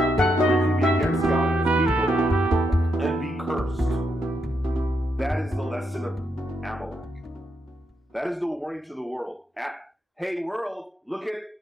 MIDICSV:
0, 0, Header, 1, 5, 480
1, 0, Start_track
1, 0, Key_signature, 1, "minor"
1, 0, Tempo, 428878
1, 1146, Time_signature, 4, 2, 24, 8
1, 12224, End_track
2, 0, Start_track
2, 0, Title_t, "Steel pan"
2, 0, Program_c, 0, 114
2, 0, Note_on_c, 0, 67, 76
2, 0, Note_on_c, 0, 76, 99
2, 184, Note_off_c, 0, 67, 0
2, 190, Note_off_c, 0, 76, 0
2, 202, Note_on_c, 0, 69, 89
2, 214, Note_on_c, 0, 78, 114
2, 419, Note_off_c, 0, 69, 0
2, 426, Note_off_c, 0, 78, 0
2, 439, Note_on_c, 0, 66, 85
2, 452, Note_on_c, 0, 75, 107
2, 879, Note_off_c, 0, 66, 0
2, 886, Note_off_c, 0, 75, 0
2, 915, Note_on_c, 0, 67, 71
2, 931, Note_on_c, 0, 76, 91
2, 2537, Note_off_c, 0, 67, 0
2, 2546, Note_off_c, 0, 76, 0
2, 12224, End_track
3, 0, Start_track
3, 0, Title_t, "Trumpet"
3, 0, Program_c, 1, 56
3, 1358, Note_on_c, 1, 67, 94
3, 1814, Note_off_c, 1, 67, 0
3, 1846, Note_on_c, 1, 71, 107
3, 2089, Note_on_c, 1, 69, 100
3, 2105, Note_off_c, 1, 71, 0
3, 2333, Note_on_c, 1, 67, 89
3, 2349, Note_off_c, 1, 69, 0
3, 2561, Note_off_c, 1, 67, 0
3, 2568, Note_on_c, 1, 67, 85
3, 3018, Note_off_c, 1, 67, 0
3, 12224, End_track
4, 0, Start_track
4, 0, Title_t, "Steel pan"
4, 0, Program_c, 2, 114
4, 0, Note_on_c, 2, 59, 76
4, 0, Note_on_c, 2, 63, 71
4, 0, Note_on_c, 2, 66, 83
4, 237, Note_off_c, 2, 59, 0
4, 237, Note_off_c, 2, 66, 0
4, 239, Note_off_c, 2, 63, 0
4, 416, Note_on_c, 2, 59, 75
4, 418, Note_on_c, 2, 63, 70
4, 422, Note_on_c, 2, 66, 88
4, 497, Note_off_c, 2, 59, 0
4, 498, Note_off_c, 2, 63, 0
4, 500, Note_off_c, 2, 66, 0
4, 548, Note_on_c, 2, 59, 74
4, 552, Note_on_c, 2, 63, 69
4, 555, Note_on_c, 2, 66, 86
4, 764, Note_off_c, 2, 59, 0
4, 766, Note_off_c, 2, 63, 0
4, 768, Note_off_c, 2, 66, 0
4, 910, Note_on_c, 2, 66, 81
4, 912, Note_on_c, 2, 59, 69
4, 912, Note_on_c, 2, 63, 68
4, 1124, Note_off_c, 2, 66, 0
4, 1125, Note_off_c, 2, 59, 0
4, 1125, Note_off_c, 2, 63, 0
4, 1268, Note_on_c, 2, 64, 67
4, 1270, Note_on_c, 2, 59, 75
4, 1272, Note_on_c, 2, 67, 83
4, 1338, Note_off_c, 2, 64, 0
4, 1339, Note_off_c, 2, 59, 0
4, 1340, Note_off_c, 2, 67, 0
4, 1380, Note_on_c, 2, 64, 69
4, 1382, Note_on_c, 2, 59, 80
4, 1387, Note_on_c, 2, 66, 92
4, 1670, Note_off_c, 2, 64, 0
4, 1671, Note_off_c, 2, 59, 0
4, 1673, Note_off_c, 2, 66, 0
4, 1860, Note_on_c, 2, 64, 73
4, 1861, Note_on_c, 2, 67, 92
4, 1862, Note_on_c, 2, 59, 85
4, 2149, Note_off_c, 2, 64, 0
4, 2149, Note_off_c, 2, 67, 0
4, 2150, Note_off_c, 2, 59, 0
4, 2327, Note_on_c, 2, 66, 88
4, 2328, Note_on_c, 2, 59, 87
4, 2328, Note_on_c, 2, 64, 81
4, 2407, Note_off_c, 2, 59, 0
4, 2407, Note_off_c, 2, 64, 0
4, 2407, Note_off_c, 2, 66, 0
4, 2443, Note_on_c, 2, 67, 95
4, 2446, Note_on_c, 2, 59, 87
4, 2449, Note_on_c, 2, 64, 82
4, 2667, Note_off_c, 2, 67, 0
4, 2669, Note_off_c, 2, 59, 0
4, 2670, Note_off_c, 2, 64, 0
4, 2810, Note_on_c, 2, 59, 87
4, 2810, Note_on_c, 2, 64, 78
4, 2818, Note_on_c, 2, 69, 93
4, 3029, Note_off_c, 2, 64, 0
4, 3030, Note_off_c, 2, 59, 0
4, 3034, Note_off_c, 2, 69, 0
4, 3283, Note_on_c, 2, 59, 85
4, 3285, Note_on_c, 2, 67, 84
4, 3287, Note_on_c, 2, 64, 77
4, 3363, Note_off_c, 2, 59, 0
4, 3364, Note_off_c, 2, 67, 0
4, 3365, Note_off_c, 2, 64, 0
4, 3404, Note_on_c, 2, 59, 78
4, 3406, Note_on_c, 2, 64, 73
4, 3408, Note_on_c, 2, 69, 87
4, 3698, Note_off_c, 2, 59, 0
4, 3699, Note_off_c, 2, 64, 0
4, 3700, Note_off_c, 2, 69, 0
4, 3889, Note_on_c, 2, 59, 73
4, 3889, Note_on_c, 2, 64, 75
4, 3894, Note_on_c, 2, 67, 84
4, 4108, Note_off_c, 2, 59, 0
4, 4109, Note_off_c, 2, 64, 0
4, 4111, Note_off_c, 2, 67, 0
4, 4238, Note_on_c, 2, 59, 78
4, 4241, Note_on_c, 2, 64, 67
4, 4241, Note_on_c, 2, 66, 84
4, 4320, Note_off_c, 2, 59, 0
4, 4322, Note_off_c, 2, 64, 0
4, 4322, Note_off_c, 2, 66, 0
4, 4367, Note_on_c, 2, 67, 82
4, 4370, Note_on_c, 2, 59, 80
4, 4371, Note_on_c, 2, 64, 75
4, 4588, Note_off_c, 2, 67, 0
4, 4589, Note_off_c, 2, 59, 0
4, 4590, Note_off_c, 2, 64, 0
4, 4719, Note_on_c, 2, 64, 66
4, 4723, Note_on_c, 2, 67, 85
4, 4724, Note_on_c, 2, 59, 78
4, 4967, Note_off_c, 2, 64, 0
4, 4969, Note_off_c, 2, 59, 0
4, 4969, Note_off_c, 2, 67, 0
4, 5198, Note_on_c, 2, 67, 84
4, 5199, Note_on_c, 2, 60, 80
4, 5205, Note_on_c, 2, 64, 74
4, 5280, Note_off_c, 2, 67, 0
4, 5281, Note_off_c, 2, 60, 0
4, 5284, Note_off_c, 2, 64, 0
4, 5324, Note_on_c, 2, 64, 72
4, 5324, Note_on_c, 2, 67, 83
4, 5327, Note_on_c, 2, 60, 80
4, 5618, Note_off_c, 2, 64, 0
4, 5618, Note_off_c, 2, 67, 0
4, 5620, Note_off_c, 2, 60, 0
4, 5810, Note_on_c, 2, 60, 75
4, 5811, Note_on_c, 2, 64, 69
4, 5814, Note_on_c, 2, 67, 86
4, 6030, Note_off_c, 2, 60, 0
4, 6031, Note_off_c, 2, 64, 0
4, 6032, Note_off_c, 2, 67, 0
4, 6171, Note_on_c, 2, 60, 75
4, 6173, Note_on_c, 2, 66, 82
4, 6176, Note_on_c, 2, 64, 74
4, 6248, Note_off_c, 2, 60, 0
4, 6249, Note_off_c, 2, 66, 0
4, 6250, Note_off_c, 2, 64, 0
4, 6291, Note_on_c, 2, 60, 77
4, 6296, Note_on_c, 2, 64, 67
4, 6298, Note_on_c, 2, 67, 85
4, 6511, Note_off_c, 2, 60, 0
4, 6514, Note_off_c, 2, 64, 0
4, 6515, Note_off_c, 2, 67, 0
4, 6650, Note_on_c, 2, 60, 77
4, 6650, Note_on_c, 2, 64, 68
4, 6651, Note_on_c, 2, 66, 88
4, 6894, Note_off_c, 2, 60, 0
4, 6894, Note_off_c, 2, 64, 0
4, 6895, Note_off_c, 2, 66, 0
4, 7134, Note_on_c, 2, 61, 75
4, 7136, Note_on_c, 2, 66, 89
4, 7141, Note_on_c, 2, 58, 76
4, 7210, Note_off_c, 2, 61, 0
4, 7211, Note_off_c, 2, 66, 0
4, 7213, Note_off_c, 2, 58, 0
4, 7264, Note_on_c, 2, 58, 75
4, 7268, Note_on_c, 2, 61, 64
4, 7269, Note_on_c, 2, 64, 79
4, 7550, Note_off_c, 2, 58, 0
4, 7552, Note_off_c, 2, 61, 0
4, 7553, Note_off_c, 2, 64, 0
4, 7739, Note_on_c, 2, 58, 78
4, 7742, Note_on_c, 2, 61, 68
4, 7748, Note_on_c, 2, 66, 88
4, 7957, Note_off_c, 2, 58, 0
4, 7959, Note_off_c, 2, 61, 0
4, 7961, Note_off_c, 2, 66, 0
4, 8095, Note_on_c, 2, 58, 78
4, 8102, Note_on_c, 2, 61, 67
4, 8103, Note_on_c, 2, 63, 85
4, 8172, Note_off_c, 2, 58, 0
4, 8176, Note_off_c, 2, 61, 0
4, 8176, Note_off_c, 2, 63, 0
4, 8224, Note_on_c, 2, 61, 67
4, 8230, Note_on_c, 2, 58, 69
4, 8232, Note_on_c, 2, 66, 79
4, 8440, Note_off_c, 2, 61, 0
4, 8443, Note_off_c, 2, 58, 0
4, 8444, Note_off_c, 2, 66, 0
4, 8589, Note_on_c, 2, 66, 80
4, 8590, Note_on_c, 2, 58, 67
4, 8591, Note_on_c, 2, 61, 64
4, 8827, Note_off_c, 2, 58, 0
4, 8827, Note_off_c, 2, 61, 0
4, 8827, Note_off_c, 2, 66, 0
4, 9064, Note_on_c, 2, 59, 79
4, 9064, Note_on_c, 2, 63, 70
4, 9069, Note_on_c, 2, 66, 81
4, 9138, Note_off_c, 2, 59, 0
4, 9138, Note_off_c, 2, 63, 0
4, 9140, Note_off_c, 2, 66, 0
4, 9199, Note_on_c, 2, 59, 72
4, 9200, Note_on_c, 2, 63, 64
4, 9202, Note_on_c, 2, 66, 78
4, 9481, Note_off_c, 2, 59, 0
4, 9482, Note_off_c, 2, 63, 0
4, 9483, Note_off_c, 2, 66, 0
4, 9667, Note_on_c, 2, 59, 76
4, 9669, Note_on_c, 2, 66, 77
4, 9670, Note_on_c, 2, 63, 67
4, 9885, Note_off_c, 2, 59, 0
4, 9885, Note_off_c, 2, 66, 0
4, 9886, Note_off_c, 2, 63, 0
4, 10021, Note_on_c, 2, 59, 71
4, 10026, Note_on_c, 2, 66, 73
4, 10028, Note_on_c, 2, 63, 59
4, 10098, Note_off_c, 2, 59, 0
4, 10101, Note_off_c, 2, 66, 0
4, 10102, Note_off_c, 2, 63, 0
4, 10144, Note_on_c, 2, 59, 70
4, 10146, Note_on_c, 2, 63, 62
4, 10146, Note_on_c, 2, 69, 77
4, 10364, Note_off_c, 2, 59, 0
4, 10365, Note_off_c, 2, 63, 0
4, 10365, Note_off_c, 2, 69, 0
4, 10517, Note_on_c, 2, 66, 76
4, 10519, Note_on_c, 2, 59, 67
4, 10521, Note_on_c, 2, 63, 63
4, 10754, Note_off_c, 2, 66, 0
4, 10755, Note_off_c, 2, 59, 0
4, 10756, Note_off_c, 2, 63, 0
4, 12224, End_track
5, 0, Start_track
5, 0, Title_t, "Upright bass"
5, 0, Program_c, 3, 32
5, 0, Note_on_c, 3, 35, 84
5, 154, Note_off_c, 3, 35, 0
5, 200, Note_on_c, 3, 42, 95
5, 1105, Note_off_c, 3, 42, 0
5, 1149, Note_on_c, 3, 40, 99
5, 1373, Note_off_c, 3, 40, 0
5, 1392, Note_on_c, 3, 40, 93
5, 2066, Note_off_c, 3, 40, 0
5, 2102, Note_on_c, 3, 35, 93
5, 2554, Note_off_c, 3, 35, 0
5, 2578, Note_on_c, 3, 42, 76
5, 2793, Note_off_c, 3, 42, 0
5, 2810, Note_on_c, 3, 40, 79
5, 3029, Note_off_c, 3, 40, 0
5, 3046, Note_on_c, 3, 40, 85
5, 3965, Note_off_c, 3, 40, 0
5, 4007, Note_on_c, 3, 35, 85
5, 4238, Note_off_c, 3, 35, 0
5, 4243, Note_on_c, 3, 35, 92
5, 4930, Note_off_c, 3, 35, 0
5, 4962, Note_on_c, 3, 36, 81
5, 5885, Note_off_c, 3, 36, 0
5, 5931, Note_on_c, 3, 43, 89
5, 6161, Note_off_c, 3, 43, 0
5, 6174, Note_on_c, 3, 43, 87
5, 6858, Note_off_c, 3, 43, 0
5, 6906, Note_on_c, 3, 30, 89
5, 7819, Note_off_c, 3, 30, 0
5, 7873, Note_on_c, 3, 37, 85
5, 8095, Note_off_c, 3, 37, 0
5, 8115, Note_on_c, 3, 37, 89
5, 8792, Note_off_c, 3, 37, 0
5, 8830, Note_on_c, 3, 35, 82
5, 9745, Note_off_c, 3, 35, 0
5, 9791, Note_on_c, 3, 42, 85
5, 10017, Note_off_c, 3, 42, 0
5, 10034, Note_on_c, 3, 42, 85
5, 10715, Note_off_c, 3, 42, 0
5, 12224, End_track
0, 0, End_of_file